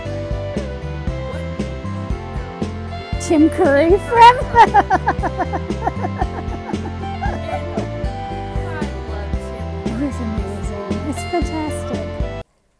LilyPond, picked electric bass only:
\new Staff \with { instrumentName = "Picked electric bass" } { \clef bass \time 4/4 \key c \major \tempo 4 = 116 g,,8 g,,8 c,8 d,8 c,8 e,8 c,8 g,8 | f,,4 f,,4 f,,8 f,,8 fis,,8 g,,8 | g,,8 g,,8 c,8 d,8 c,8 e,8 c,8 g,8 | f,,4 f,,4 f,,8 f,,8 a,,8 g,,8 |
g,,8 g,,8 c,8 d,8 c,8 e,8 c,8 e,8 | f,,4 f,,4 f,,8 f,,8 f,,8 g,,8 | }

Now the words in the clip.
by what do you know Tim Curry Tim from. Curry from. and God love Tim Curry. He's amazing. He's fantastic. I-